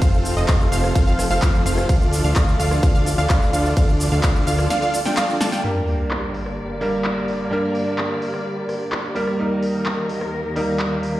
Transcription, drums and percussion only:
0.02 kick loud
0.02 ride medium
0.02 shaker soft
0.14 shaker soft
0.25 open hi-hat loud
0.25 shaker medium
0.38 shaker soft
0.48 kick loud
0.48 clap loud
0.48 ride medium
0.48 shaker soft
0.61 shaker soft
0.72 open hi-hat medium
0.72 shaker medium
0.84 cross-stick medium
0.84 shaker soft
0.95 kick loud
0.95 ride medium
0.95 shaker soft
1.08 shaker soft
1.19 cross-stick medium
1.19 open hi-hat loud
1.19 shaker medium
1.31 shaker soft
1.42 kick loud
1.42 clap loud
1.42 ride medium
1.42 shaker soft
1.55 shaker soft
1.66 open hi-hat medium
1.66 shaker medium
1.78 cross-stick medium
1.78 shaker soft
1.89 kick loud
1.89 ride medium
1.89 shaker soft
2.02 shaker soft
2.13 open hi-hat loud
2.13 shaker medium
2.25 shaker soft
2.36 kick loud
2.36 clap loud
2.36 ride medium
2.36 shaker soft
2.49 shaker soft
2.60 open hi-hat medium
2.60 shaker medium
2.71 cross-stick medium
2.71 shaker soft
2.83 kick loud
2.83 ride medium
2.83 shaker soft
2.95 shaker soft
3.06 open hi-hat loud
3.06 shaker medium
3.19 shaker soft
3.30 kick loud
3.30 clap loud
3.30 ride medium
3.30 shaker soft
3.42 shaker soft
3.53 open hi-hat medium
3.53 shaker medium
3.66 shaker soft
3.77 kick loud
3.77 ride medium
3.77 shaker soft
3.89 shaker soft
4.00 open hi-hat loud
4.00 shaker medium
4.12 shaker soft
4.23 kick loud
4.23 clap loud
4.23 ride medium
4.23 shaker soft
4.36 shaker soft
4.47 open hi-hat medium
4.47 shaker medium
4.59 cross-stick medium
4.59 shaker soft
4.70 snare medium
4.70 ride medium
4.70 shaker medium
4.83 shaker soft
4.94 open hi-hat loud
4.94 shaker medium
5.06 snare medium
5.06 shaker soft
5.17 snare medium
5.17 clap loud
5.17 ride medium
5.17 shaker soft
5.30 shaker soft
5.41 snare loud
5.41 open hi-hat medium
5.41 shaker medium
5.52 snare medium
5.52 shaker soft
5.88 open hi-hat medium
6.11 clap loud
6.34 open hi-hat medium
6.46 cross-stick medium
6.81 open hi-hat medium
7.05 clap loud
7.28 open hi-hat medium
7.75 open hi-hat loud
7.98 clap loud
8.22 open hi-hat medium
8.34 cross-stick medium
8.69 cross-stick medium
8.69 open hi-hat loud
8.92 clap loud
9.16 open hi-hat medium
9.27 cross-stick medium
9.63 open hi-hat loud
9.86 clap loud
10.09 open hi-hat medium
10.21 cross-stick medium
10.56 open hi-hat loud
10.80 clap loud
11.03 open hi-hat medium

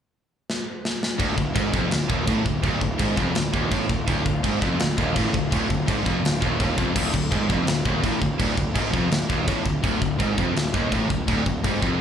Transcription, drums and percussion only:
0.50 snare medium
0.85 snare medium
1.03 snare medium
1.20 kick loud
1.20 china medium
1.38 kick medium
1.56 kick loud
1.56 china medium
1.74 kick loud
1.91 snare loud
1.91 china medium
2.10 kick loud
2.27 kick loud
2.27 china medium
2.46 kick medium
2.63 kick loud
2.63 china medium
2.81 kick medium
2.99 kick loud
2.99 china medium
3.17 kick loud
3.35 snare loud
3.35 china medium
3.54 kick loud
3.71 kick loud
3.71 china medium
3.89 kick medium
4.08 kick loud
4.08 china medium
4.26 kick loud
4.44 kick loud
4.44 china medium
4.62 kick loud
4.79 snare loud
4.79 china medium
4.98 kick loud
5.16 kick loud
5.16 china medium
5.34 kick medium
5.52 kick loud
5.52 china medium
5.70 kick medium
5.88 kick loud
5.88 china medium
6.06 kick loud
6.25 snare loud
6.25 china medium
6.42 kick loud
6.60 kick loud
6.60 china medium
6.78 kick loud
6.96 kick loud
6.96 crash loud
6.96 china medium
7.14 kick medium
7.32 kick loud
7.32 china medium
7.50 kick loud
7.67 snare loud
7.67 china medium
7.85 kick loud
8.04 kick loud
8.04 china medium
8.22 kick loud
8.39 kick loud
8.39 china medium
8.57 kick medium
8.75 kick loud
8.75 china medium
8.94 kick loud
9.12 snare loud
9.12 china medium
9.30 kick loud
9.48 kick loud
9.48 china medium
9.66 kick loud
9.84 kick loud
9.84 china medium
10.02 kick medium
10.20 kick loud
10.20 china medium
10.38 kick loud
10.56 snare loud
10.56 china medium
10.74 kick loud
10.92 kick loud
10.92 china medium
11.10 kick medium
11.28 kick loud
11.28 china medium
11.46 kick medium
11.64 kick loud
11.64 china medium
11.82 kick loud

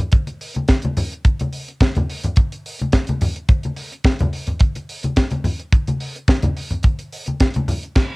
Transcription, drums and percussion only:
0.12 kick loud
0.12 closed hi-hat medium
0.12 muted conga soft
0.27 closed hi-hat soft
0.27 muted conga soft
0.41 open hi-hat medium
0.55 closed hi-hat soft
0.55 high conga medium
0.68 kick loud
0.68 snare medium
0.68 closed hi-hat medium
0.82 closed hi-hat soft
0.82 high conga medium
0.97 open hi-hat medium
0.97 low conga medium
1.12 closed hi-hat soft
1.25 kick loud
1.25 closed hi-hat medium
1.39 closed hi-hat soft
1.39 muted conga soft
1.39 high conga medium
1.53 open hi-hat medium
1.68 closed hi-hat soft
1.80 kick loud
1.80 snare loud
1.80 closed hi-hat medium
1.95 closed hi-hat soft
1.95 high conga medium
1.95 low conga medium
2.10 open hi-hat medium
2.24 closed hi-hat soft
2.24 low conga medium
2.36 kick loud
2.36 closed hi-hat medium
2.36 muted conga soft
2.52 closed hi-hat soft
2.66 open hi-hat medium
2.79 closed hi-hat soft
2.79 high conga medium
2.92 kick medium
2.92 snare medium
2.92 closed hi-hat medium
2.92 muted conga soft
3.07 closed hi-hat medium
3.07 muted conga soft
3.07 high conga medium
3.21 open hi-hat medium
3.21 low conga medium
3.36 closed hi-hat soft
3.49 kick loud
3.49 closed hi-hat medium
3.49 muted conga soft
3.63 closed hi-hat soft
3.63 high conga medium
3.76 open hi-hat medium
3.92 closed hi-hat soft
4.04 kick loud
4.04 snare loud
4.04 closed hi-hat medium
4.04 muted conga soft
4.19 closed hi-hat soft
4.19 muted conga soft
4.19 high conga medium
4.19 low conga medium
4.33 open hi-hat medium
4.47 closed hi-hat soft
4.47 low conga medium
4.59 kick loud
4.59 closed hi-hat medium
4.75 closed hi-hat soft
4.75 muted conga soft
4.89 open hi-hat medium
5.03 closed hi-hat soft
5.03 high conga medium
5.16 kick loud
5.16 snare loud
5.16 closed hi-hat medium
5.16 muted conga soft
5.30 closed hi-hat soft
5.30 high conga medium
5.44 open hi-hat medium
5.44 low conga medium
5.60 closed hi-hat soft
5.72 kick loud
5.72 closed hi-hat medium
5.87 closed hi-hat soft
5.87 muted conga soft
5.87 high conga medium
6.00 open hi-hat medium
6.16 closed hi-hat soft
6.28 kick loud
6.28 snare loud
6.28 closed hi-hat medium
6.28 muted conga soft
6.42 closed hi-hat medium
6.42 muted conga soft
6.42 high conga medium
6.42 low conga medium
6.57 open hi-hat medium
6.71 closed hi-hat soft
6.71 low conga medium
6.83 kick loud
6.83 closed hi-hat medium
6.99 closed hi-hat soft
7.12 open hi-hat medium
7.26 closed hi-hat soft
7.26 high conga medium
7.40 kick loud
7.40 snare loud
7.40 closed hi-hat medium
7.40 muted conga soft
7.54 closed hi-hat medium
7.54 muted conga soft
7.54 high conga medium
7.68 open hi-hat medium
7.68 low conga medium
7.83 closed hi-hat soft
7.95 kick loud
7.95 snare loud
7.95 crash medium

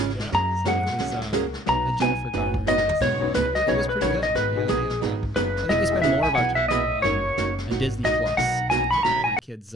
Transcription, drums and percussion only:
0.10 snare soft
0.19 snare soft
0.32 brush sweep soft
0.32 snare soft
0.65 snare medium
0.65 hi-hat pedal medium
0.86 snare soft
0.99 brush sweep medium
0.99 snare soft
1.10 snare soft
1.21 snare medium
1.33 snare medium
1.33 hi-hat pedal medium
1.54 snare soft
1.66 brush sweep soft
1.66 snare soft
2.00 snare medium
2.00 hi-hat pedal medium
2.33 brush sweep soft
2.33 snare soft
2.54 kick medium
2.67 snare medium
2.67 hi-hat pedal medium
2.78 snare medium
2.89 floor tom medium
3.01 brush sweep soft
3.01 kick medium
3.01 snare soft
3.01 crash medium
3.34 snare medium
3.34 hi-hat pedal medium
3.55 snare soft
3.68 brush sweep soft
3.68 snare soft
4.01 snare medium
4.01 hi-hat pedal medium
4.22 snare soft
4.35 brush sweep soft
4.35 snare soft
4.69 snare medium
4.69 hi-hat pedal medium
4.90 snare soft
5.02 brush sweep medium
5.02 snare soft
5.23 kick medium
5.36 snare medium
5.36 hi-hat pedal medium
5.57 snare soft
5.70 brush sweep soft
5.70 snare soft
6.03 snare medium
6.03 hi-hat pedal medium
6.24 kick medium
6.24 snare soft
6.37 brush sweep medium
6.37 snare soft
6.70 snare medium
6.70 hi-hat pedal medium
7.04 brush sweep soft
7.04 snare soft
7.38 snare medium
7.38 hi-hat pedal medium
7.58 snare soft
7.71 brush sweep soft
7.71 snare soft
8.05 snare medium
8.05 hi-hat pedal medium
8.25 snare soft
8.38 brush sweep soft
8.38 snare soft
8.71 snare medium
8.71 hi-hat pedal medium
8.92 snare soft
9.04 brush sweep soft
9.04 snare soft

